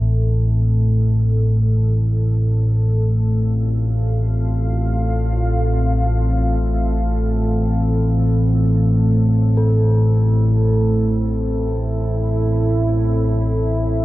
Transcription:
0, 0, Header, 1, 4, 480
1, 0, Start_track
1, 0, Tempo, 500000
1, 13483, End_track
2, 0, Start_track
2, 0, Title_t, "Singing bowl"
2, 0, Program_c, 0, 14
2, 9191, Note_on_c, 0, 69, 57
2, 13483, Note_off_c, 0, 69, 0
2, 13483, End_track
3, 0, Start_track
3, 0, Title_t, "Ambient pad"
3, 0, Program_c, 1, 92
3, 0, Note_on_c, 1, 60, 71
3, 0, Note_on_c, 1, 64, 74
3, 0, Note_on_c, 1, 69, 89
3, 0, Note_on_c, 1, 76, 63
3, 1783, Note_off_c, 1, 76, 0
3, 1786, Note_off_c, 1, 64, 0
3, 2536, Note_on_c, 1, 77, 75
3, 2547, Note_on_c, 1, 65, 69
3, 9205, Note_off_c, 1, 77, 0
3, 9213, Note_off_c, 1, 65, 0
3, 9998, Note_on_c, 1, 64, 79
3, 12269, Note_on_c, 1, 76, 67
3, 13483, Note_off_c, 1, 60, 0
3, 13483, Note_off_c, 1, 64, 0
3, 13483, Note_off_c, 1, 69, 0
3, 13483, Note_off_c, 1, 76, 0
3, 13483, End_track
4, 0, Start_track
4, 0, Title_t, "Synth drone"
4, 0, Program_c, 2, 95
4, 0, Note_on_c, 2, 33, 62
4, 0, Note_on_c, 2, 45, 65
4, 13483, Note_off_c, 2, 33, 0
4, 13483, Note_off_c, 2, 45, 0
4, 13483, End_track
0, 0, End_of_file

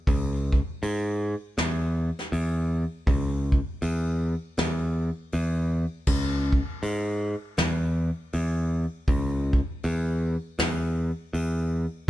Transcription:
0, 0, Header, 1, 3, 480
1, 0, Start_track
1, 0, Key_signature, 4, "minor"
1, 0, Tempo, 750939
1, 43, Time_signature, 4, 2, 24, 8
1, 7731, End_track
2, 0, Start_track
2, 0, Title_t, "Picked electric bass"
2, 0, Program_c, 0, 34
2, 48, Note_on_c, 0, 37, 95
2, 377, Note_off_c, 0, 37, 0
2, 528, Note_on_c, 0, 44, 96
2, 857, Note_off_c, 0, 44, 0
2, 1008, Note_on_c, 0, 40, 96
2, 1337, Note_off_c, 0, 40, 0
2, 1484, Note_on_c, 0, 40, 88
2, 1814, Note_off_c, 0, 40, 0
2, 1962, Note_on_c, 0, 37, 101
2, 2293, Note_off_c, 0, 37, 0
2, 2442, Note_on_c, 0, 40, 96
2, 2772, Note_off_c, 0, 40, 0
2, 2927, Note_on_c, 0, 40, 101
2, 3255, Note_off_c, 0, 40, 0
2, 3409, Note_on_c, 0, 40, 89
2, 3736, Note_off_c, 0, 40, 0
2, 3883, Note_on_c, 0, 37, 96
2, 4213, Note_off_c, 0, 37, 0
2, 4364, Note_on_c, 0, 44, 96
2, 4693, Note_off_c, 0, 44, 0
2, 4844, Note_on_c, 0, 40, 98
2, 5173, Note_off_c, 0, 40, 0
2, 5328, Note_on_c, 0, 40, 79
2, 5656, Note_off_c, 0, 40, 0
2, 5805, Note_on_c, 0, 37, 94
2, 6134, Note_off_c, 0, 37, 0
2, 6290, Note_on_c, 0, 40, 102
2, 6617, Note_off_c, 0, 40, 0
2, 6767, Note_on_c, 0, 40, 99
2, 7096, Note_off_c, 0, 40, 0
2, 7245, Note_on_c, 0, 40, 79
2, 7574, Note_off_c, 0, 40, 0
2, 7731, End_track
3, 0, Start_track
3, 0, Title_t, "Drums"
3, 47, Note_on_c, 9, 36, 109
3, 47, Note_on_c, 9, 46, 59
3, 110, Note_off_c, 9, 36, 0
3, 111, Note_off_c, 9, 46, 0
3, 335, Note_on_c, 9, 36, 86
3, 399, Note_off_c, 9, 36, 0
3, 528, Note_on_c, 9, 46, 61
3, 592, Note_off_c, 9, 46, 0
3, 1004, Note_on_c, 9, 46, 59
3, 1013, Note_on_c, 9, 38, 118
3, 1068, Note_off_c, 9, 46, 0
3, 1077, Note_off_c, 9, 38, 0
3, 1399, Note_on_c, 9, 38, 37
3, 1463, Note_off_c, 9, 38, 0
3, 1487, Note_on_c, 9, 46, 61
3, 1551, Note_off_c, 9, 46, 0
3, 1963, Note_on_c, 9, 36, 111
3, 1964, Note_on_c, 9, 46, 64
3, 2027, Note_off_c, 9, 36, 0
3, 2027, Note_off_c, 9, 46, 0
3, 2251, Note_on_c, 9, 36, 85
3, 2315, Note_off_c, 9, 36, 0
3, 2439, Note_on_c, 9, 46, 66
3, 2503, Note_off_c, 9, 46, 0
3, 2922, Note_on_c, 9, 46, 58
3, 2931, Note_on_c, 9, 38, 120
3, 2986, Note_off_c, 9, 46, 0
3, 2995, Note_off_c, 9, 38, 0
3, 3401, Note_on_c, 9, 46, 59
3, 3465, Note_off_c, 9, 46, 0
3, 3879, Note_on_c, 9, 49, 101
3, 3882, Note_on_c, 9, 36, 107
3, 3943, Note_off_c, 9, 49, 0
3, 3946, Note_off_c, 9, 36, 0
3, 4171, Note_on_c, 9, 36, 93
3, 4235, Note_off_c, 9, 36, 0
3, 4361, Note_on_c, 9, 46, 63
3, 4425, Note_off_c, 9, 46, 0
3, 4838, Note_on_c, 9, 46, 62
3, 4847, Note_on_c, 9, 38, 111
3, 4902, Note_off_c, 9, 46, 0
3, 4911, Note_off_c, 9, 38, 0
3, 5323, Note_on_c, 9, 46, 58
3, 5387, Note_off_c, 9, 46, 0
3, 5800, Note_on_c, 9, 46, 60
3, 5803, Note_on_c, 9, 36, 105
3, 5864, Note_off_c, 9, 46, 0
3, 5867, Note_off_c, 9, 36, 0
3, 6093, Note_on_c, 9, 36, 89
3, 6157, Note_off_c, 9, 36, 0
3, 6285, Note_on_c, 9, 46, 68
3, 6349, Note_off_c, 9, 46, 0
3, 6764, Note_on_c, 9, 46, 60
3, 6773, Note_on_c, 9, 38, 108
3, 6828, Note_off_c, 9, 46, 0
3, 6837, Note_off_c, 9, 38, 0
3, 7248, Note_on_c, 9, 46, 62
3, 7312, Note_off_c, 9, 46, 0
3, 7731, End_track
0, 0, End_of_file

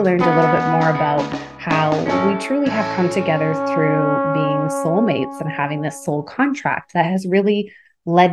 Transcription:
0, 0, Header, 1, 7, 480
1, 0, Start_track
1, 0, Key_signature, 3, "major"
1, 0, Tempo, 750000
1, 1327, Time_signature, 4, 2, 24, 8
1, 5212, End_track
2, 0, Start_track
2, 0, Title_t, "Clean electric guitar"
2, 0, Program_c, 0, 27
2, 123, Note_on_c, 0, 62, 88
2, 130, Note_on_c, 0, 66, 96
2, 132, Note_on_c, 0, 69, 94
2, 223, Note_off_c, 0, 62, 0
2, 226, Note_off_c, 0, 66, 0
2, 227, Note_off_c, 0, 69, 0
2, 268, Note_on_c, 0, 69, 57
2, 274, Note_on_c, 0, 66, 55
2, 277, Note_on_c, 0, 62, 49
2, 323, Note_off_c, 0, 69, 0
2, 325, Note_off_c, 0, 66, 0
2, 327, Note_off_c, 0, 62, 0
2, 602, Note_on_c, 0, 59, 85
2, 608, Note_on_c, 0, 64, 90
2, 612, Note_on_c, 0, 68, 85
2, 703, Note_off_c, 0, 59, 0
2, 705, Note_off_c, 0, 64, 0
2, 707, Note_off_c, 0, 68, 0
2, 1084, Note_on_c, 0, 59, 93
2, 1088, Note_on_c, 0, 64, 91
2, 1091, Note_on_c, 0, 68, 97
2, 1183, Note_off_c, 0, 59, 0
2, 1185, Note_off_c, 0, 64, 0
2, 1187, Note_off_c, 0, 68, 0
2, 1317, Note_on_c, 0, 61, 73
2, 1333, Note_on_c, 0, 64, 74
2, 1347, Note_on_c, 0, 69, 99
2, 1695, Note_off_c, 0, 61, 0
2, 1697, Note_on_c, 0, 61, 75
2, 1712, Note_off_c, 0, 64, 0
2, 1715, Note_on_c, 0, 64, 77
2, 1729, Note_off_c, 0, 69, 0
2, 1731, Note_on_c, 0, 69, 92
2, 4177, Note_off_c, 0, 61, 0
2, 4195, Note_off_c, 0, 64, 0
2, 4211, Note_off_c, 0, 69, 0
2, 5212, End_track
3, 0, Start_track
3, 0, Title_t, "Trombone"
3, 0, Program_c, 1, 57
3, 131, Note_on_c, 1, 59, 113
3, 824, Note_off_c, 1, 59, 0
3, 1331, Note_on_c, 1, 61, 89
3, 1477, Note_off_c, 1, 61, 0
3, 1709, Note_on_c, 1, 61, 90
3, 3735, Note_off_c, 1, 61, 0
3, 5212, End_track
4, 0, Start_track
4, 0, Title_t, "Clean electric guitar"
4, 0, Program_c, 2, 27
4, 368, Note_on_c, 2, 52, 89
4, 451, Note_off_c, 2, 52, 0
4, 607, Note_on_c, 2, 49, 75
4, 690, Note_off_c, 2, 49, 0
4, 744, Note_on_c, 2, 50, 68
4, 805, Note_off_c, 2, 50, 0
4, 846, Note_on_c, 2, 49, 74
4, 991, Note_off_c, 2, 49, 0
4, 1083, Note_on_c, 2, 44, 71
4, 1228, Note_off_c, 2, 44, 0
4, 5212, End_track
5, 0, Start_track
5, 0, Title_t, "Fingered electric bass"
5, 0, Program_c, 3, 33
5, 0, Note_on_c, 3, 38, 88
5, 114, Note_off_c, 3, 38, 0
5, 369, Note_on_c, 3, 40, 88
5, 499, Note_off_c, 3, 40, 0
5, 609, Note_on_c, 3, 37, 87
5, 739, Note_off_c, 3, 37, 0
5, 750, Note_on_c, 3, 38, 77
5, 841, Note_off_c, 3, 38, 0
5, 845, Note_on_c, 3, 37, 77
5, 1073, Note_off_c, 3, 37, 0
5, 1089, Note_on_c, 3, 32, 82
5, 1315, Note_off_c, 3, 32, 0
5, 1327, Note_on_c, 3, 33, 97
5, 1475, Note_off_c, 3, 33, 0
5, 1707, Note_on_c, 3, 33, 93
5, 4162, Note_off_c, 3, 33, 0
5, 5212, End_track
6, 0, Start_track
6, 0, Title_t, "Muted clean electric guitar strokes"
6, 745, Note_on_c, 9, 29, 59
6, 809, Note_off_c, 9, 29, 0
6, 5212, End_track
7, 0, Start_track
7, 0, Title_t, "Drums"
7, 29, Note_on_c, 9, 42, 46
7, 93, Note_off_c, 9, 42, 0
7, 122, Note_on_c, 9, 36, 91
7, 126, Note_on_c, 9, 42, 67
7, 186, Note_off_c, 9, 36, 0
7, 190, Note_off_c, 9, 42, 0
7, 268, Note_on_c, 9, 42, 48
7, 332, Note_off_c, 9, 42, 0
7, 367, Note_on_c, 9, 36, 97
7, 375, Note_on_c, 9, 38, 52
7, 431, Note_off_c, 9, 36, 0
7, 439, Note_off_c, 9, 38, 0
7, 513, Note_on_c, 9, 38, 54
7, 577, Note_off_c, 9, 38, 0
7, 754, Note_on_c, 9, 38, 70
7, 818, Note_off_c, 9, 38, 0
7, 844, Note_on_c, 9, 36, 118
7, 854, Note_on_c, 9, 38, 80
7, 908, Note_off_c, 9, 36, 0
7, 918, Note_off_c, 9, 38, 0
7, 1094, Note_on_c, 9, 38, 99
7, 1158, Note_off_c, 9, 38, 0
7, 1229, Note_on_c, 9, 38, 87
7, 1293, Note_off_c, 9, 38, 0
7, 1325, Note_on_c, 9, 36, 107
7, 1332, Note_on_c, 9, 38, 87
7, 1389, Note_off_c, 9, 36, 0
7, 1396, Note_off_c, 9, 38, 0
7, 1704, Note_on_c, 9, 36, 106
7, 1704, Note_on_c, 9, 49, 90
7, 1768, Note_off_c, 9, 36, 0
7, 1768, Note_off_c, 9, 49, 0
7, 5212, End_track
0, 0, End_of_file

